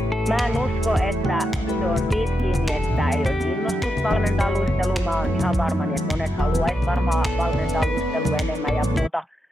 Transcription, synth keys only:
0.00 1.21 A3 medium
0.00 1.21 E4 medium
0.00 1.22 G4 medium
0.00 1.23 C#5 medium
1.23 1.64 A3 medium
1.23 1.64 E4 medium
1.23 1.65 G4 medium
1.23 1.65 F#5 medium
1.67 2.07 A3 medium
1.67 2.07 E4 medium
1.67 2.07 G4 medium
1.67 2.08 B4 loud
2.08 4.06 E3 medium
2.08 4.06 D4 medium
2.08 4.07 G4 medium
2.12 4.08 F#5 medium
4.09 4.35 E3 medium
4.09 4.35 D4 medium
4.09 4.36 G4 medium
4.09 4.36 F#5 medium
4.36 6.34 F#3 medium
4.36 6.35 F#4 medium
4.36 6.36 A4 medium
4.41 6.37 E5 medium
6.38 6.64 F#3 medium
6.38 6.64 F#4 medium
6.38 6.64 A4 medium
6.38 6.65 E5 medium
6.65 8.63 B3 medium
6.65 8.64 A4 medium
6.65 8.65 C#5 medium
6.70 8.65 D5 medium
8.66 8.92 B3 medium
8.66 8.93 A4 medium
8.66 8.93 C#5 medium
8.66 8.93 D5 medium
8.94 9.08 A3 medium
8.94 9.08 E4 medium
8.94 9.08 G4 medium
8.99 9.08 C#5 medium

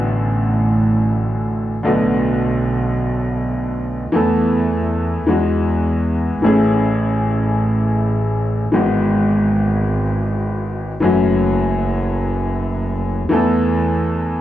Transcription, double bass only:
0.00 1.73 A1 medium
1.85 4.02 B1 medium
4.14 5.23 E2 medium
5.28 6.38 E2 medium
6.44 8.62 A1 medium
8.74 10.90 G#1 medium
11.02 13.20 F#1 medium
13.31 14.40 E2 medium

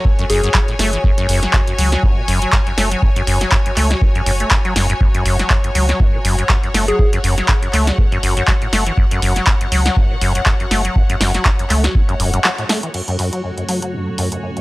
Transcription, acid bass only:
0.05 0.13 F#2 medium
0.19 0.25 F#2 loud
0.30 0.41 F#2 loud
0.44 0.50 F#2 loud
0.55 0.59 F#3 loud
0.68 0.74 A2 medium
0.79 0.91 A3 loud
0.93 0.99 E3 medium
1.04 1.12 F#2 medium
1.18 1.27 F#2 loud
1.29 1.40 F#2 loud
1.43 1.52 F#3 medium
1.54 1.61 F#2 medium
1.68 1.74 F#2 medium
1.79 1.90 F#3 loud
1.92 2.05 F#3 medium
2.03 2.19 F#2 medium
2.17 2.23 B2 medium
2.28 2.40 F#2 loud
2.42 2.51 F#3 medium
2.53 2.60 F#2 medium
2.67 2.73 F#2 medium
2.78 2.89 A3 loud
2.92 3.04 F#3 medium
3.03 3.10 F#2 medium
3.16 3.22 F#2 loud
3.27 3.39 F#2 loud
3.41 3.50 F#3 medium
3.52 3.57 F#2 loud
3.66 3.72 F#2 medium
3.77 3.92 A3 loud
3.91 4.03 F#3 medium
4.02 4.09 F#2 medium
4.15 4.22 F#2 loud
4.26 4.31 F#2 loud
4.40 4.49 A3 medium
4.51 4.59 F#2 medium
4.65 4.74 F#3 loud
4.76 4.87 F#2 loud
4.90 4.93 F#2 loud
5.01 5.08 F#2 medium
5.15 5.24 F#2 loud
5.26 5.37 F#2 loud
5.39 5.49 F#3 medium
5.50 5.58 F#2 medium
5.64 5.70 F#2 medium
5.75 5.87 F#3 loud
5.89 6.02 F#3 medium
6.00 6.15 F#2 medium
6.14 6.20 B2 medium
6.25 6.36 F#2 loud
6.39 6.45 F#2 medium
6.50 6.57 F#2 medium
6.63 6.69 F#2 medium
6.74 6.86 A3 loud
6.88 7.01 F#3 medium
6.99 7.07 F#2 medium
7.13 7.19 F#2 loud
7.24 7.35 F#2 loud
7.38 7.47 F#3 medium
7.49 7.53 F#2 loud
7.63 7.69 F#2 medium
7.74 7.89 A3 loud
7.87 8.00 F#3 medium
7.98 8.06 F#2 medium
8.12 8.18 F#2 loud
8.23 8.35 F#2 loud
8.37 8.43 F#2 loud
8.48 8.52 F#3 loud
8.62 8.68 A2 medium
8.73 8.84 A3 loud
8.87 8.93 E3 medium
8.97 9.05 F#2 medium
9.11 9.20 F#2 loud
9.22 9.34 F#2 loud
9.36 9.45 F#3 medium
9.47 9.55 F#2 medium
9.61 9.67 F#2 medium
9.72 9.83 F#3 loud
9.86 9.98 F#3 medium
9.97 10.12 F#2 medium
10.10 10.17 B2 medium
10.21 10.33 F#2 loud
10.46 10.54 F#2 medium
10.60 10.66 F#2 medium
10.71 10.82 A3 loud
10.85 10.97 F#3 medium
10.96 11.03 F#2 medium
11.10 11.16 F#2 loud
11.21 11.32 F#2 loud
11.34 11.44 F#3 medium
11.45 11.50 F#2 loud
11.59 11.65 F#2 medium
11.70 11.85 A3 loud
11.84 11.97 F#3 medium
11.95 12.03 F#2 medium
12.09 12.15 F#2 loud
12.20 12.31 F#2 loud
12.34 12.40 F#2 loud
12.45 12.49 F#3 loud
12.58 12.64 A2 medium
12.69 12.81 A3 loud
12.83 12.89 E3 medium
12.94 13.02 F#2 medium
13.08 13.17 F#2 loud
13.19 13.30 F#2 medium
13.33 13.42 F#3 medium
13.44 13.51 F#2 medium
13.58 13.64 F#2 medium
13.69 13.80 F#3 medium
13.82 13.95 F#3 medium
13.93 14.09 F#2 medium
14.07 14.13 B2 medium
14.18 14.30 F#2 loud
14.32 14.38 F#2 medium
14.43 14.51 F#2 medium
14.57 14.61 F#2 medium

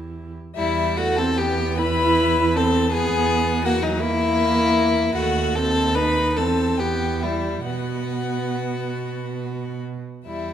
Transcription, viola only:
0.00 0.31 E4 soft
0.57 0.99 G3 medium
0.98 1.20 A3 loud
1.18 1.40 C4 loud
1.38 1.80 B3 medium
1.79 2.57 E4 loud
2.56 2.92 C4 loud
2.93 3.67 B3 loud
3.66 3.83 A#3 medium
3.84 4.02 F#3 medium
4.01 5.16 A#3 loud
5.17 5.59 A3 medium
5.57 5.97 C4 loud
5.96 6.39 D#4 medium
6.37 6.81 C4 medium
6.80 7.24 B3 medium
7.23 7.66 G3 medium
7.66 9.79 B3 medium
10.27 10.53 G3 medium

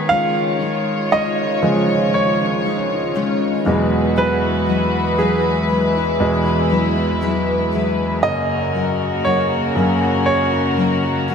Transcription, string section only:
0.00 3.62 D#3 medium
0.10 8.20 G#3 medium
0.10 3.62 F4 medium
0.10 3.63 C#5 medium
3.65 8.19 E3 medium
3.65 5.67 F#4 medium
3.65 8.19 B4 medium
5.69 8.21 E4 medium
8.22 11.35 C#3 medium
8.22 11.35 A#3 medium
8.22 11.35 F#4 medium
8.22 11.35 A#4 medium

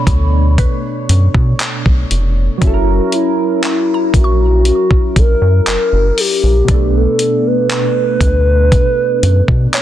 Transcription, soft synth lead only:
0.00 0.34 B5 loud
2.63 3.16 F#4 loud
3.14 4.18 E4 loud
4.16 4.66 F#4 medium
4.67 5.20 F#4 loud
5.18 5.68 A#4 loud
5.69 6.21 A#4 loud
6.20 6.95 G4 loud
6.96 7.48 A4 loud
7.47 9.81 B4 loud

